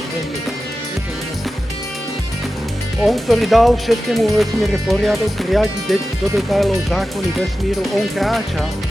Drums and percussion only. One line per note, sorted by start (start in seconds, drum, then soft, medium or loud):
0.11 tambourine soft
0.23 ride medium
0.23 high conga medium
0.35 ride soft
0.35 tambourine medium
0.35 muted conga medium
0.47 snare loud
0.47 clap loud
0.47 ride medium
0.47 tambourine medium
0.60 tambourine soft
0.72 ride medium
0.85 ride soft
0.85 tambourine medium
0.97 kick loud
0.97 ride medium
0.97 tambourine medium
1.09 snare soft
1.09 tambourine soft
1.21 ride medium
1.21 muted conga medium
1.33 ride soft
1.33 tambourine medium
1.33 high conga medium
1.46 snare loud
1.46 clap loud
1.46 ride medium
1.46 tambourine medium
1.58 kick medium
1.58 tambourine soft
1.58 muted conga medium
1.70 ride medium
1.70 high conga medium
1.83 tambourine medium
1.95 ride medium
1.95 tambourine medium
2.08 snare soft
2.08 tambourine soft
2.19 kick loud
2.19 ride medium
2.19 high conga medium
2.32 tambourine medium
2.44 snare loud
2.44 clap loud
2.44 ride medium
2.44 tambourine medium
2.57 tambourine soft
2.68 ride loud
2.68 ride medium
2.81 tambourine medium
2.93 kick loud
2.93 ride loud
2.93 tambourine medium
3.06 snare soft
3.06 tambourine soft
3.18 ride medium
3.18 muted conga medium
3.30 tambourine medium
3.30 high conga medium
3.42 snare loud
3.42 clap loud
3.42 ride loud
3.42 tambourine medium
3.54 kick loud
3.54 tambourine soft
3.54 muted conga medium
3.67 kick loud
3.67 ride medium
3.67 high conga medium
3.67 low conga medium
3.79 ride soft
3.79 tambourine medium
3.91 ride medium
3.91 tambourine medium
4.04 tambourine soft
4.16 ride medium
4.16 high conga medium
4.29 ride soft
4.29 tambourine medium
4.29 muted conga medium
4.41 clap loud
4.41 ride loud
4.41 tambourine medium
4.54 snare loud
4.54 tambourine soft
4.65 kick medium
4.65 ride medium
4.78 ride soft
4.78 tambourine medium
4.90 kick loud
4.90 ride loud
4.90 tambourine medium
5.03 snare soft
5.03 tambourine soft
5.14 ride medium
5.14 muted conga medium
5.27 ride soft
5.27 tambourine medium
5.27 high conga medium
5.39 snare loud
5.39 clap loud
5.39 ride medium
5.39 tambourine medium
5.52 kick loud
5.52 tambourine soft
5.52 muted conga medium
5.64 ride medium
5.64 high conga medium
5.77 tambourine medium
5.89 ride loud
5.89 tambourine medium
6.01 snare soft
6.01 tambourine soft
6.13 kick loud
6.13 ride medium
6.13 high conga medium
6.26 tambourine medium
6.38 snare loud
6.38 clap loud
6.38 ride medium
6.38 tambourine medium
6.51 tambourine soft
6.62 ride medium
6.75 tambourine medium
6.87 kick loud
6.87 ride medium
6.87 tambourine medium
6.99 snare soft
6.99 tambourine soft
7.11 ride medium
7.11 muted conga medium
7.24 tambourine medium
7.24 high conga medium
7.36 snare loud
7.36 clap loud
7.36 ride medium
7.36 tambourine medium
7.47 kick medium
7.47 tambourine soft
7.47 muted conga medium
7.60 kick medium
7.60 ride medium
7.60 high conga medium
7.60 low conga medium
7.73 ride soft
7.73 tambourine medium
7.84 snare loud
7.84 ride medium
7.84 tambourine medium
7.98 tambourine soft
8.08 ride medium
8.10 ride medium
8.10 high conga medium
8.21 snare loud
8.21 ride medium
8.21 tambourine medium
8.21 muted conga medium
8.35 clap loud
8.35 tambourine medium
8.47 ride medium
8.47 tambourine soft
8.59 kick loud
8.59 ride medium
8.71 ride soft
8.71 tambourine medium
8.83 kick loud
8.83 ride medium
8.83 tambourine soft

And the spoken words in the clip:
pre teba. Je to úžasné. On, ktorý dal všetkému vo vesmíre poriadok, riadi de- do detajlov zákony vesmíru, on kráča